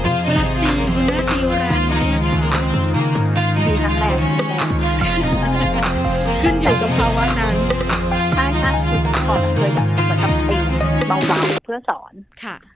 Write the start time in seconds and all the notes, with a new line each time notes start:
Already playing: F3 F4 G#4 C5
0.04 F2 C3 F4 F5, closed hi-hat
0.25 C3 D#4 D#5, closed hi-hat
0.36 G#1
0.46 F2, closed hi-hat
0.57 F4 F5
0.67 clap, closed hi-hat
0.77 A#3 A#4
0.87 F2 C4 C5, closed hi-hat
1.08 cross-stick
1.19 cross-stick, closed hi-hat
1.29 F2, clap
1.39 closed hi-hat
1.49 F4 F5
1.69 C#2 C#3 D#3 G#3 D#4 F4 F5, closed hi-hat
1.91 F3 D#4 D#5
2.01 C#2, closed hi-hat
2.12 D#3
2.22 F4 F5
2.32 C#2
2.43 A#3 A#4, closed hi-hat
2.53 D#3 C4 C5, clap
2.74 F2
2.84 closed hi-hat
2.94 C#3 D#3 A#3 A#4, closed hi-hat
3.04 closed hi-hat
3.15 G#2
3.36 D#3 F4 F5, closed hi-hat
3.56 F3 D#4 D#5, closed hi-hat
3.67 C#2
3.77 D#3, closed hi-hat
3.87 F4 F5
3.98 closed hi-hat
4.08 C4 C5
4.18 D#3 C#4 C#5, closed hi-hat
4.39 cross-stick
4.49 closed hi-hat
4.60 D#3, clap
4.70 C#2, closed hi-hat
4.80 F4 F5
4.91 C2
5.01 F1 F2 F3 F4 G#4 C5 F5, closed hi-hat
5.22 D#1 C3 D#4 D#5
5.32 F1, closed hi-hat
5.42 F2 G#5
5.53 F4 F5
5.63 F1
5.74 A#3 A#4, closed hi-hat
5.84 F2 C4 C5 G5, clap
5.95 F2
6.05 F1 F5
6.15 closed hi-hat
6.25 F2 A#3 A#4, closed hi-hat
6.35 C2, closed hi-hat
6.46 F1 G#5
6.67 F2 C3 F4 F5, closed hi-hat
6.87 C3 D#4 D#5, closed hi-hat
6.98 G#1
7.08 F2, closed hi-hat
7.19 F4 F5
7.29 clap, closed hi-hat
7.39 A#3 A#4
7.49 F2 C4 C5, closed hi-hat
7.70 cross-stick
7.81 cross-stick, closed hi-hat
7.91 F2, clap
8.01 closed hi-hat
8.11 F4 F5 G5
8.31 C#2 C#3 D#3 G#3 D#4 F4 F5, closed hi-hat
8.53 F3 D#4 D#5
8.63 C#2, closed hi-hat
8.74 D#3 G#5
8.84 F4 F5
8.94 C#2
9.04 A#3 A#4, closed hi-hat
9.15 D#3 C4 C5 G5, clap
9.36 F2 F5
9.46 closed hi-hat
9.56 C#3 D#3 A#3 A#4, closed hi-hat
9.66 closed hi-hat
9.77 G#2 G#5
9.98 D#3 F4 F5, closed hi-hat
10.18 F3 D#4 D#5, closed hi-hat
10.29 C#2
10.39 D#3, closed hi-hat
10.49 F4 F5
10.60 closed hi-hat
10.70 C4 C5
10.80 D#3 C#4 C#5 D#5, closed hi-hat
11.01 cross-stick
11.12 closed hi-hat
11.22 D#3, snare
11.29 snare, closed hi-hat
11.36 snare
11.43 F4 F5, snare
11.50 snare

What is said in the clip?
เวลาตีคุณแม่ตีแรงไหมอะคะมีทั้งแรงและไม่แรงขึ้นอยู่กับแต่จริงๆภาวะนั้นใช่ใช่คือสมัยก่อนอะเคยแบบ เหมือนกับตีเบาๆเพื่อสอนค่ะ